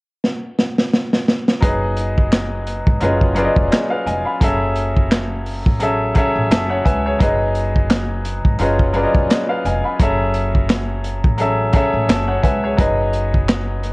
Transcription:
0.24 snare
0.59 snare
0.78 snare
0.93 snare
1.13 snare
1.28 snare
1.48 snare
1.60 upright bass F#1, upright piano F#3 D#4 G#4 B4 D#5, kick, closed hi-hat
1.97 closed hi-hat
2.18 kick
2.32 snare, clap, closed hi-hat
2.67 closed hi-hat
2.87 upright bass G#1, kick
3.00 upright bass F#1, upright piano F#3 C#4 F4 G#4 B4 D#5, closed hi-hat
3.21 kick
3.35 upright piano F#3 C#4 F4 G#4 B4 D5, closed hi-hat
3.45 upright piano D#5
3.56 upright bass F1, kick
3.71 upright piano G#4 D#5, snare, clap, closed hi-hat
3.90 upright piano B4 F5
4.06 upright bass F1, upright piano D#5 G#5, closed hi-hat
4.25 upright piano F5 B5
4.41 upright bass F#1, upright piano F#3 C#4 G#4 A4 E5, kick, closed hi-hat
4.76 closed hi-hat
4.97 kick
5.11 snare, clap, closed hi-hat
5.46 open hi-hat
5.66 upright bass A1, kick
5.79 upright piano F#3 C#4 G#4 A4 E5, closed hi-hat
6.14 upright piano F#3 C#4 G#4 A4 C#5 E5, kick, closed hi-hat
6.35 upright bass A1
6.50 upright bass F#1, upright piano E5 A5, snare, clap, closed hi-hat
6.69 upright piano C#5 F#5
6.85 upright bass C#2, upright piano B4 E5 G#5, kick, closed hi-hat
7.06 upright piano G#4 C#5
7.19 upright bass F#1, upright piano F#3 D#4 G#4 B4 D#5, kick, closed hi-hat
7.55 closed hi-hat
7.76 kick
7.90 snare, clap, closed hi-hat
8.25 closed hi-hat
8.45 upright bass G#1, kick
8.59 upright bass F#1, upright piano F#3 C#4 F4 G#4 B4 D#5, closed hi-hat
8.80 kick
8.93 upright piano F#3 C#4 F4 G#4 B4 D5, closed hi-hat
9.03 upright piano D#5
9.15 upright bass F1, kick
9.29 upright piano G#4 D#5, snare, clap, closed hi-hat
9.49 upright piano B4 F5
9.65 upright bass F1, upright piano D#5 G#5, closed hi-hat
9.84 upright piano F5 B5
9.99 upright bass F#1, upright piano F#3 C#4 G#4 A4 E5, kick, closed hi-hat
10.34 closed hi-hat
10.55 kick
10.69 snare, clap, closed hi-hat
11.04 closed hi-hat
11.24 upright bass A1, kick
11.38 upright piano F#3 C#4 G#4 A4 E5, closed hi-hat
11.72 upright piano F#3 C#4 G#4 A4 C#5 E5, kick, closed hi-hat
11.94 upright bass A1
12.09 upright bass F#1, upright piano E5 A5, snare, clap, closed hi-hat
12.28 upright piano C#5 F#5
12.43 upright bass C#2, upright piano B4 E5 G#5, kick, closed hi-hat
12.64 upright piano G#4 C#5
12.77 upright bass F#1, upright piano F#3 D#4 G#4 B4 D#5, kick, closed hi-hat
13.13 closed hi-hat
13.34 kick
13.48 snare, clap, closed hi-hat
13.83 closed hi-hat

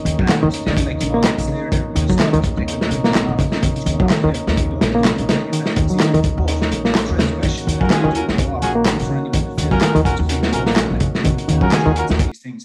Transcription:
Already playing: tonewheel organ D#3 A#3 C#4 D#4
0.05 upright bass D#2, reed electric piano D#3, closed hi-hat
0.19 reed electric piano F#3, kick
0.29 reed electric piano D#3, snare, clap, closed hi-hat
0.43 upright bass D#2, reed electric piano D#3
0.53 closed hi-hat
0.66 upright bass D#2, snare
0.77 kick, closed hi-hat
1.00 upright bass A#1, closed hi-hat
1.14 reed electric piano A#3
1.24 snare, clap, closed hi-hat
1.38 upright bass A#1, closed hi-hat
1.48 reed electric piano C#3
1.72 reed electric piano D#3, kick, closed hi-hat
1.95 upright bass D#2, reed electric piano D#3, closed hi-hat
2.09 reed electric piano F#3, kick
2.19 reed electric piano D#3, snare, clap, closed hi-hat
2.33 upright bass D#2, reed electric piano D#3, closed hi-hat
2.44 kick, closed hi-hat
2.57 upright bass D#2
2.68 closed hi-hat
2.81 snare
2.91 upright bass A#1, closed hi-hat
3.04 reed electric piano A#3, snare
3.15 snare, clap, closed hi-hat
3.28 upright bass A#1
3.38 reed electric piano C#3, kick, closed hi-hat
3.52 snare
3.62 reed electric piano D#3, kick, closed hi-hat
3.76 closed hi-hat
3.86 upright bass D#2, reed electric piano D#3, closed hi-hat
4.00 reed electric piano F#3, kick
4.10 reed electric piano D#3, snare, clap, closed hi-hat
4.23 upright bass D#2, reed electric piano D#3
4.34 closed hi-hat
4.47 upright bass D#2, snare
4.57 kick, closed hi-hat
4.81 upright bass A#1, snare, closed hi-hat
4.95 reed electric piano A#3
5.05 snare, clap, closed hi-hat
5.18 upright bass A#1, closed hi-hat
5.29 reed electric piano C#3, snare, closed hi-hat
5.53 reed electric piano D#3, closed hi-hat
5.66 snare
5.76 upright bass D#2, reed electric piano D#3, kick, closed hi-hat
5.90 reed electric piano F#3
6.00 reed electric piano D#3, snare, clap, closed hi-hat
6.14 upright bass D#2, reed electric piano D#3, closed hi-hat
6.24 kick, closed hi-hat
6.37 upright bass D#2
6.48 closed hi-hat
6.62 snare
6.71 upright bass A#1, closed hi-hat
6.85 reed electric piano A#3, snare
6.95 snare, clap, closed hi-hat
7.09 upright bass D#2
7.19 reed electric piano C#3, snare, closed hi-hat
7.43 reed electric piano D#3, tonewheel organ F#4, kick, closed hi-hat
7.57 closed hi-hat
7.67 upright bass D#2, reed electric piano D#3, closed hi-hat
7.81 reed electric piano F#3, horn section C#4 F4 F#4 A#4, kick
7.90 reed electric piano D#3, horn section C#4 F4 F#4 G#4, snare, clap, closed hi-hat
8.04 upright bass D#2, reed electric piano D#3
8.15 horn section C#4 F4 F#4 A#4, closed hi-hat
8.29 upright bass D#2, snare
8.38 kick, closed hi-hat
8.62 upright bass A#1, horn section C#4 F4 F#4 G#4, closed hi-hat
8.76 reed electric piano A#3
8.85 snare, clap, closed hi-hat
8.99 upright bass A#1, closed hi-hat
9.10 reed electric piano C#3
9.33 reed electric piano D#3, kick, closed hi-hat
9.57 upright bass D#2, reed electric piano D#3, closed hi-hat
9.71 reed electric piano F#3, horn section C#4 F4 F#4 A#4, kick
9.81 reed electric piano D#3, horn section C#4 F4 F#4 A#4, snare, clap, closed hi-hat
9.95 upright bass D#2, reed electric piano D#3, closed hi-hat
10.05 horn section C#4 F4 F#4 A#4, kick, closed hi-hat
10.19 upright bass D#2
10.29 closed hi-hat
10.43 snare
10.53 upright bass A#1, horn section C#4 F4 F#4 A#4, closed hi-hat
10.66 reed electric piano A#3, snare
10.76 snare, clap, closed hi-hat
10.90 upright bass A#1
11.00 reed electric piano C#3, kick, closed hi-hat
11.15 snare
11.24 reed electric piano D#3, kick, closed hi-hat
11.38 closed hi-hat
11.48 upright bass D#2, reed electric piano D#3, closed hi-hat
11.61 reed electric piano F#3, horn section C#4 F4 F#4 A#4, kick
11.72 reed electric piano D#3, horn section C#4 F4 F#4 G#4, snare, clap, closed hi-hat
11.85 upright bass D#2, reed electric piano D#3
11.96 horn section C#4 F4 F#4 A#4, closed hi-hat
12.10 upright bass D#2, snare
12.19 kick, closed hi-hat

